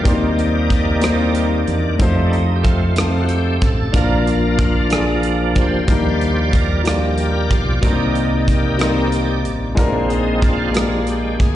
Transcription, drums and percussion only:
0.05 kick medium
0.05 closed hi-hat medium
0.39 closed hi-hat soft
0.70 kick medium
0.70 cross-stick soft
0.70 closed hi-hat soft
1.02 cross-stick medium
1.02 closed hi-hat medium
1.35 closed hi-hat medium
1.68 closed hi-hat soft
2.00 kick medium
2.00 closed hi-hat medium
2.33 closed hi-hat soft
2.64 kick medium
2.64 cross-stick soft
2.64 closed hi-hat soft
2.96 cross-stick medium
2.96 closed hi-hat medium
3.29 closed hi-hat soft
3.62 kick medium
3.62 closed hi-hat soft
3.94 kick medium
3.94 closed hi-hat medium
4.27 closed hi-hat soft
4.59 kick medium
4.59 closed hi-hat soft
4.90 cross-stick medium
4.90 closed hi-hat medium
5.23 closed hi-hat soft
5.56 kick medium
5.56 closed hi-hat soft
5.88 kick medium
5.88 closed hi-hat medium
6.21 closed hi-hat soft
6.53 kick medium
6.53 cross-stick soft
6.53 closed hi-hat soft
6.85 cross-stick medium
6.85 closed hi-hat medium
7.18 closed hi-hat soft
7.51 kick medium
7.51 closed hi-hat soft
7.83 kick medium
7.83 closed hi-hat medium
8.15 closed hi-hat soft
8.48 kick medium
8.48 closed hi-hat soft
8.79 cross-stick medium
8.79 closed hi-hat medium
9.12 closed hi-hat medium
9.45 closed hi-hat soft
9.77 kick medium
9.77 closed hi-hat medium
10.10 closed hi-hat soft
10.42 kick medium
10.42 closed hi-hat soft
10.74 cross-stick medium
10.74 closed hi-hat medium
11.07 closed hi-hat soft
11.40 kick medium
11.40 closed hi-hat soft

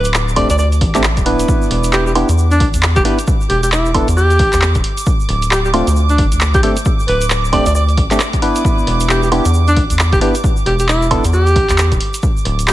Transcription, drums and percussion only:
0.04 closed hi-hat medium
0.04 shaker medium
0.14 clap loud
0.14 shaker medium
0.28 shaker soft
0.36 kick medium
0.36 cross-stick medium
0.36 open hi-hat loud
0.36 high woodblock medium
0.50 closed hi-hat medium
0.50 shaker medium
0.58 cross-stick medium
0.58 shaker medium
0.72 closed hi-hat soft
0.72 shaker soft
0.81 kick loud
0.81 open hi-hat loud
0.95 clap medium
0.95 closed hi-hat medium
0.95 shaker medium
1.03 clap loud
1.03 shaker medium
1.17 kick medium
1.17 closed hi-hat medium
1.17 shaker soft
1.26 open hi-hat loud
1.39 closed hi-hat medium
1.39 shaker medium
1.48 kick loud
1.48 shaker medium
1.62 shaker soft
1.71 cross-stick medium
1.71 open hi-hat loud
1.84 closed hi-hat medium
1.84 shaker medium
1.92 clap loud
1.92 shaker medium
2.07 shaker soft
2.15 cross-stick medium
2.15 open hi-hat loud
2.15 high woodblock medium
2.29 closed hi-hat medium
2.29 shaker medium
2.38 shaker medium
2.51 closed hi-hat soft
2.51 shaker soft
2.60 kick loud
2.60 open hi-hat loud
2.74 closed hi-hat medium
2.74 shaker medium
2.82 clap loud
2.82 shaker medium
2.96 kick loud
2.96 closed hi-hat medium
2.96 shaker soft
3.05 cross-stick medium
3.05 open hi-hat loud
3.19 closed hi-hat medium
3.19 shaker medium
3.27 kick loud
3.27 shaker medium
3.41 shaker soft
3.50 cross-stick medium
3.50 open hi-hat loud
3.63 closed hi-hat medium
3.63 shaker medium
3.72 clap loud
3.72 shaker medium
3.85 shaker soft
3.94 kick medium
3.94 cross-stick medium
3.94 open hi-hat loud
3.94 high woodblock medium
4.08 closed hi-hat medium
4.08 shaker medium
4.17 cross-stick medium
4.17 shaker medium
4.30 closed hi-hat soft
4.30 shaker soft
4.39 kick loud
4.39 open hi-hat loud
4.53 clap medium
4.53 closed hi-hat medium
4.53 shaker medium
4.62 clap loud
4.62 shaker medium
4.75 kick medium
4.75 closed hi-hat medium
4.75 shaker soft
4.84 open hi-hat loud
4.97 closed hi-hat medium
4.97 shaker medium
5.06 kick loud
5.06 shaker medium
5.20 shaker soft
5.29 cross-stick medium
5.29 open hi-hat loud
5.42 closed hi-hat medium
5.42 shaker medium
5.51 clap loud
5.51 shaker medium
5.65 shaker soft
5.74 cross-stick medium
5.74 open hi-hat loud
5.74 high woodblock medium
5.87 closed hi-hat medium
5.87 shaker medium
5.96 shaker medium
6.09 closed hi-hat soft
6.09 shaker soft
6.18 kick loud
6.18 open hi-hat loud
6.32 closed hi-hat medium
6.32 shaker medium
6.40 clap loud
6.40 shaker medium
6.54 kick loud
6.54 closed hi-hat medium
6.54 shaker soft
6.63 cross-stick medium
6.63 open hi-hat loud
6.77 closed hi-hat medium
6.77 shaker medium
6.85 kick loud
6.85 shaker medium
6.99 shaker soft
7.08 cross-stick medium
7.08 open hi-hat loud
7.21 closed hi-hat medium
7.21 shaker medium
7.30 clap loud
7.30 shaker medium
7.45 shaker soft
7.53 kick medium
7.53 cross-stick medium
7.53 open hi-hat loud
7.53 high woodblock medium
7.66 closed hi-hat medium
7.66 shaker medium
7.75 cross-stick medium
7.75 shaker medium
7.89 closed hi-hat soft
7.89 shaker soft
7.97 kick loud
7.97 open hi-hat loud
8.11 clap medium
8.11 closed hi-hat medium
8.11 shaker medium
8.20 clap loud
8.20 shaker medium
8.33 kick medium
8.33 closed hi-hat medium
8.33 shaker soft
8.42 open hi-hat loud
8.56 closed hi-hat medium
8.56 shaker medium
8.65 kick loud
8.65 shaker medium
8.78 shaker soft
8.87 cross-stick medium
8.87 open hi-hat loud
9.01 closed hi-hat medium
9.01 shaker medium
9.09 clap loud
9.09 shaker medium
9.23 shaker soft
9.32 cross-stick medium
9.32 open hi-hat loud
9.32 high woodblock medium
9.45 closed hi-hat medium
9.45 shaker medium
9.54 shaker medium
9.67 closed hi-hat soft
9.67 shaker soft
9.76 kick loud
9.76 open hi-hat loud
9.90 closed hi-hat medium
9.90 shaker medium
9.99 clap loud
9.99 shaker medium
10.13 kick loud
10.13 closed hi-hat medium
10.13 shaker soft
10.21 cross-stick medium
10.21 open hi-hat loud
10.35 closed hi-hat medium
10.35 shaker medium
10.44 kick loud
10.44 shaker medium
10.57 shaker soft
10.66 cross-stick medium
10.66 open hi-hat loud
10.79 closed hi-hat medium
10.79 shaker medium
10.89 clap loud
10.89 shaker medium
11.02 shaker soft
11.11 kick medium
11.11 cross-stick medium
11.11 open hi-hat loud
11.11 high woodblock medium
11.24 closed hi-hat medium
11.24 shaker medium
11.33 cross-stick medium
11.33 shaker medium
11.47 closed hi-hat soft
11.47 shaker soft
11.56 kick loud
11.56 open hi-hat loud
11.69 clap medium
11.69 closed hi-hat medium
11.69 shaker medium
11.78 clap loud
11.78 shaker medium
11.92 kick medium
11.92 closed hi-hat medium
11.92 shaker soft
12.01 open hi-hat loud
12.14 closed hi-hat medium
12.14 shaker medium
12.23 kick loud
12.23 shaker medium
12.37 shaker soft
12.45 cross-stick medium
12.45 open hi-hat loud
12.59 closed hi-hat medium
12.59 shaker medium
12.68 clap loud
12.68 shaker medium

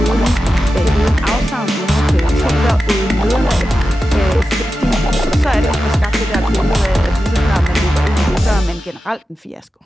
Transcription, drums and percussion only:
0.06 closed hi-hat medium
0.26 kick medium
0.26 open hi-hat medium
0.37 finger snap medium
0.47 kick loud
0.47 closed hi-hat medium
0.57 finger snap medium
0.67 closed hi-hat medium
0.77 kick medium
0.77 closed hi-hat soft
0.87 closed hi-hat medium
1.07 kick loud
1.07 closed hi-hat soft
1.18 finger snap medium
1.28 snare loud
1.28 clap medium
1.28 closed hi-hat medium
1.48 closed hi-hat medium
1.68 snare medium
1.68 closed hi-hat medium
1.88 open hi-hat medium
1.99 closed hi-hat soft
2.09 kick loud
2.09 closed hi-hat medium
2.19 finger snap medium
2.29 closed hi-hat medium
2.39 closed hi-hat soft
2.49 closed hi-hat medium
2.70 kick loud
2.70 closed hi-hat medium
2.80 finger snap medium
2.90 snare loud
2.90 clap medium
2.90 closed hi-hat medium
3.10 finger snap medium
3.10 closed hi-hat soft
3.30 closed hi-hat medium
3.51 kick medium
3.51 open hi-hat loud
3.61 finger snap medium
3.71 kick loud
3.71 closed hi-hat medium
3.81 finger snap medium
3.91 closed hi-hat medium
4.02 kick medium
4.02 closed hi-hat soft
4.11 closed hi-hat medium
4.32 kick loud
4.32 closed hi-hat medium
4.42 finger snap medium
4.52 snare loud
4.52 clap medium
4.52 closed hi-hat medium
4.72 closed hi-hat soft
4.92 snare medium
4.92 closed hi-hat medium
5.13 open hi-hat loud
5.23 closed hi-hat soft
5.33 kick loud
5.33 closed hi-hat medium
5.44 finger snap medium
5.53 closed hi-hat medium
5.64 closed hi-hat soft
5.74 closed hi-hat medium
5.94 kick loud
5.94 closed hi-hat medium
6.04 finger snap medium
6.14 snare loud
6.14 clap medium
6.14 closed hi-hat medium
6.34 finger snap medium
6.34 closed hi-hat medium
6.55 closed hi-hat medium
6.75 kick medium
6.75 open hi-hat loud
6.85 finger snap medium
6.95 kick loud
6.95 closed hi-hat medium
7.06 finger snap medium
7.15 closed hi-hat medium
7.26 kick medium
7.26 closed hi-hat soft
7.36 closed hi-hat medium
7.56 kick loud
7.56 closed hi-hat medium
7.66 finger snap medium
7.76 snare loud
7.76 clap medium
7.76 closed hi-hat medium
7.96 closed hi-hat medium
8.07 finger snap medium
8.17 snare medium
8.17 closed hi-hat medium
8.37 kick loud
8.37 crash medium

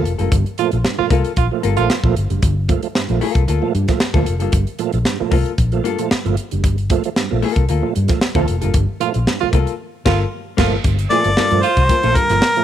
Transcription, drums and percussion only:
0.05 closed hi-hat medium
0.19 closed hi-hat medium
0.32 kick loud
0.32 closed hi-hat medium
0.46 closed hi-hat soft
0.58 closed hi-hat medium
0.71 closed hi-hat soft
0.85 snare medium
1.10 kick medium
1.10 closed hi-hat medium
1.25 closed hi-hat soft
1.36 kick medium
1.36 closed hi-hat medium
1.63 closed hi-hat medium
1.77 closed hi-hat medium
1.90 snare loud
2.04 kick medium
2.16 closed hi-hat medium
2.30 closed hi-hat medium
2.42 kick loud
2.42 closed hi-hat loud
2.69 kick medium
2.69 closed hi-hat medium
2.83 closed hi-hat medium
2.95 snare medium
3.09 closed hi-hat soft
3.21 open hi-hat medium
3.35 kick medium
3.35 closed hi-hat soft
3.48 closed hi-hat medium
3.75 closed hi-hat medium
3.88 kick medium
3.88 snare soft
3.88 closed hi-hat medium
4.00 snare loud
4.14 kick loud
4.14 closed hi-hat soft
4.26 closed hi-hat medium
4.40 closed hi-hat medium
4.52 kick loud
4.52 closed hi-hat medium
4.67 closed hi-hat soft
4.79 closed hi-hat medium
4.92 closed hi-hat soft
5.05 snare loud
5.31 kick medium
5.31 open hi-hat medium
5.46 closed hi-hat soft
5.58 kick medium
5.58 closed hi-hat medium
5.72 closed hi-hat soft
5.85 closed hi-hat medium
5.98 closed hi-hat medium
6.11 snare loud
6.26 closed hi-hat soft
6.37 closed hi-hat medium
6.51 closed hi-hat medium
6.64 kick loud
6.64 closed hi-hat medium
6.78 closed hi-hat soft
6.90 kick medium
6.90 closed hi-hat medium
7.04 closed hi-hat medium
7.16 snare medium
7.42 open hi-hat medium
7.56 kick medium
7.56 closed hi-hat soft
7.69 closed hi-hat medium
7.96 closed hi-hat medium
8.08 kick medium
8.08 snare soft
8.08 closed hi-hat medium
8.21 snare loud
8.35 kick loud
8.35 closed hi-hat soft
8.48 closed hi-hat medium
8.62 closed hi-hat medium
8.74 kick loud
8.74 closed hi-hat medium
9.01 closed hi-hat medium
9.14 closed hi-hat medium
9.27 snare loud
9.41 closed hi-hat soft
9.53 kick medium
9.53 closed hi-hat medium
9.67 closed hi-hat soft
10.06 kick loud
10.06 snare loud
10.06 crash medium
10.58 kick loud
10.58 snare loud
10.58 crash medium
10.84 kick loud
10.84 closed hi-hat medium
10.99 closed hi-hat medium
11.11 closed hi-hat medium
11.24 closed hi-hat medium
11.37 snare loud
11.50 closed hi-hat soft
11.63 closed hi-hat medium
11.77 kick medium
11.77 closed hi-hat soft
11.89 kick loud
11.89 closed hi-hat medium
12.03 closed hi-hat soft
12.16 kick medium
12.16 closed hi-hat medium
12.29 snare soft
12.29 closed hi-hat medium
12.42 snare loud
12.56 closed hi-hat soft

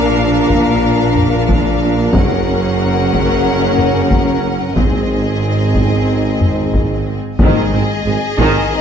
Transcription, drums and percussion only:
0.50 taiko medium
1.15 taiko low-mid soft
1.49 taiko medium
2.14 taiko medium
3.13 taiko medium
3.78 taiko low-mid soft
4.11 taiko medium
4.77 taiko medium
5.75 taiko medium
6.41 taiko low-mid soft
6.74 taiko medium
7.39 taiko loud
8.38 taiko medium

